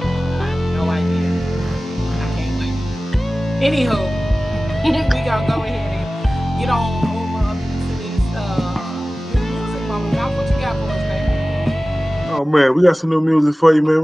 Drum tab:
HH |----------------|o---o---o---o---|o---o---o---o---|o---o---o---o---|
SD |----------------|----o-------o---|----o-------o--o|----o-------o--o|
BD |----------------|o-----o---o-----|o-----o---o-----|o-----o---o-----|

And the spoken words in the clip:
Y'all have no idea. I can't wait. Anywho, we gonna go ahead and get on over up into this uh new music moment. Mouth, what you got for us, baby? Oh man, we got some new music for you, man.